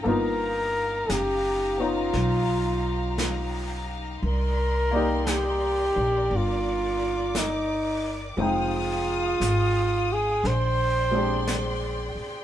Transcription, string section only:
Already playing: D#4
0.05 G4 F5 A#5
4.23 A#4 D5 C6
6.32 D6
8.38 F5 G5 D#6
10.44 D5 C6

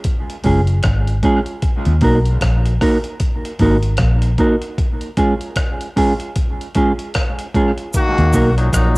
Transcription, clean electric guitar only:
0.44 G#3 C#4 F4 G#4
1.23 G#3 C#4 F4 G#4
2.02 A#3 D#4 F#4 A#4
2.81 A#3 D#4 F#4 A#4
3.60 A#3 D#4 F#4 A#4
4.39 A#3 D#4 F#4 A#4
5.17 G#3 C#4 F4 G#4
5.96 G#3 C#4 F4 G#4
6.75 G#3 C#4 F4 G#4
7.55 G#3 C#4 F4 G#4
8.34 A#3 D#4 F#4 A#4

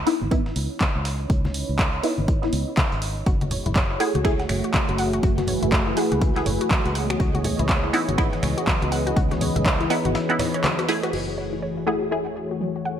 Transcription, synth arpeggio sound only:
3.26 F#4
3.41 F#4
3.51 C#5
3.66 E4
3.76 C#5
3.91 E4
4.00 F#5
4.15 F#4
4.25 E4
4.40 F#5
4.49 C#5
4.64 F#4
4.74 F#3
4.89 F#4
4.99 F#5
5.13 F#4
5.23 F#4
5.38 F#4
5.48 C#5
5.63 E4
5.72 C#5
5.87 E4
5.97 F#5
6.12 F#4
6.21 E4
6.36 F#5
6.46 C#5
6.61 F#4
6.71 F#3
6.85 F#4
6.95 F#5
7.10 F#4
7.20 F#4
7.35 F#4
7.44 C#5
7.59 E4
7.69 C#5
7.84 E4
7.93 F#5
8.08 F#4
8.18 E4
8.33 F#5
8.43 C#5
8.58 F#4
8.67 F#3
8.82 F#4
8.92 F#5
9.07 F#4
9.16 F#4
9.31 F#4
9.41 C#5
9.56 E4
9.66 C#5
9.80 E4
9.90 F#5
10.05 F#4
10.15 E4
10.30 F#5
10.39 C#5
10.54 C#5
10.64 F#3
10.79 F#4
10.89 F#4
11.03 F#4
11.13 F#4
11.28 F#4
11.38 C#5
11.53 E4
11.62 C#5
11.77 E4
11.87 F#5
12.02 F#4
12.12 E4
12.26 F#5
12.36 C#5
12.51 F#4
12.61 F#3
12.76 F#4
12.85 F#5

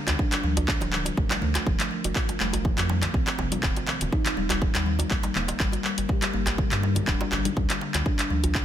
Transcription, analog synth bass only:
0.08 D2
0.44 D2
0.81 D1
1.17 A1
1.42 D2
1.67 F1
2.05 F1
2.40 F1
2.78 F2
3.14 C2
3.39 F1
3.63 D#1
4.01 D#1
4.37 D#1
4.75 D#2
5.11 A#1
5.36 D#1
5.60 G1
5.98 G1
6.34 G1
6.72 G2
7.08 D1
7.32 G1
7.57 D2
7.95 D2
8.30 D2

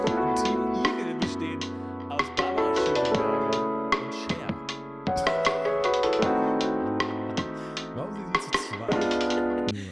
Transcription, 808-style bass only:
0.07 D2
1.22 F#2
2.19 E2
3.15 F#1
4.30 F#1
4.49 F#1
5.07 A1
6.22 G#1
6.80 G#2
7.38 G#1
7.76 A1
8.92 C#2

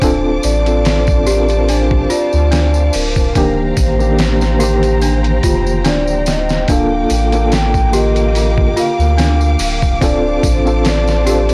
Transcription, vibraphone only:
Already playing: C5
0.44 D5
1.28 D5
1.70 C5
2.11 D5
2.95 A#4
3.37 A#4
3.79 C5
5.87 D5
6.29 D#5
6.71 F5
7.54 G5
7.95 D#5
8.79 F5
10.04 D5
10.46 C5
10.87 D5

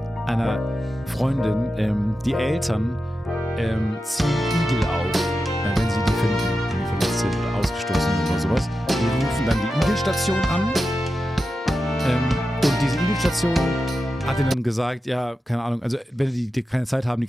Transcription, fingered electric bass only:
Already playing: A1
0.43 C2
1.07 A#1
2.32 F1
2.95 F1
3.26 F1
4.19 A#1
4.82 F1
6.07 A#1
6.70 F1
7.00 A#1
7.94 D#2
8.57 A#1
8.88 C2
9.81 F1
10.43 G1
10.74 F1
11.68 D#2
12.30 A#1
13.56 C2
14.18 G1

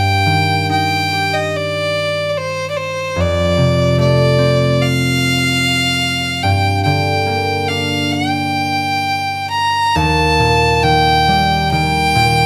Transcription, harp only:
Already playing: G2 A#3 D4
0.26 D#3
0.70 D#4
1.13 G4
3.16 F2
3.57 C3
3.98 A3
4.38 C4
6.44 G2
6.85 D3
7.26 A#3
7.69 D4
9.96 D#2
10.39 A#2
10.83 D#3
11.28 G3
11.72 D#3
12.15 A#2

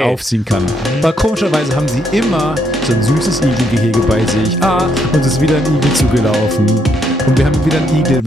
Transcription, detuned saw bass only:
0.51 F1
1.71 F#1
3.08 F#1
3.25 F1
3.59 F1
3.94 D#1
4.62 F1
5.48 F1
5.82 F#1
6.00 F1
7.19 F#1

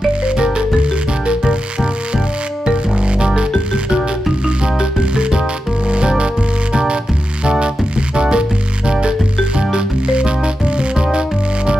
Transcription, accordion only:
0.37 A#3 D4 G4
1.07 A#3 D4 G4
1.42 A#3 D4 G4
1.78 A#3 D4 G4
2.13 A#3 D4 G4
2.66 A#3 D4 G4
3.19 A#3 D4 G4
3.89 A#3 D4 G4
4.60 C4 D#4 G4
5.31 C4 D#4 G4
6.02 A#3 D4 G4
6.72 A#3 D4 G4
7.43 A3 D4 F#4
8.14 A3 D4 F#4
8.83 A#3 D4 G4
9.54 A#3 D4 G4
10.24 C4 D#4 G4
10.94 C4 D#4 G4
11.65 A#3 D4 G4

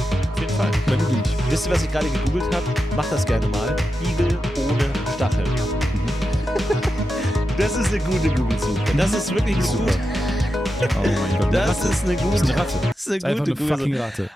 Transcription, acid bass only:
0.12 F#2
0.23 G#1
0.37 B2
0.49 F#3
0.62 G#3
0.74 G#2
0.88 G#2
1.00 B2
1.13 F#3
1.25 G#2
1.39 B2
1.50 G#2
1.76 F#2
2.27 G#2
2.66 B2
2.91 G#3
3.17 F#2
3.28 G#2
3.42 B2
3.54 G#2
3.79 G#2
4.05 B2
4.18 F#2
4.30 G#1
4.44 B2
4.69 A#2
4.81 C#3
4.95 G#2
5.06 B2
5.20 F#2
5.32 G#2
5.46 B2
5.57 G#2
5.83 F#2
6.33 G#2
6.73 B2
6.98 G#3
7.23 F#2
7.35 G#2
7.49 B2
7.60 G#2
7.86 G#2
8.11 B2
8.25 F#2
8.37 G#1
8.50 B2
8.62 G#2
8.76 G#2
8.88 G#3
9.01 G#2
9.13 G#3
9.27 F#3
9.39 G#2
9.52 B2
9.64 G#2
9.89 F#2
10.40 G#2
10.79 B2
11.05 G#3
11.30 F#2
11.42 G#2
11.56 B2
11.67 G#2
11.93 G#2
12.18 B2
12.32 F#2
12.44 G#1
12.57 B2
12.83 A#2

